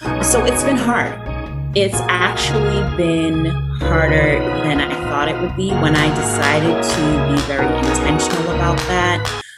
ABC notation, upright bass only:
X:1
M:4/4
L:1/8
Q:"Swing" 1/4=128
K:F#
V:1 name="Upright bass" clef=bass
B,,,2 F,,,2 A,,, B,,, C,, =A,,, | A,,,2 C,,2 D,, E,, C,,2 | C,,2 B,,,2 D,, A,,, B,,, E,,, | F,,,2 G,,,2 A,,, B,,, C,, A,,, |
B,,,2 D,,2 C,, B,,, G,,, =G,,, |]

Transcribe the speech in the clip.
So it's been hard. It's actually been harder than I thought it would be. When I decided to be very intentional about that,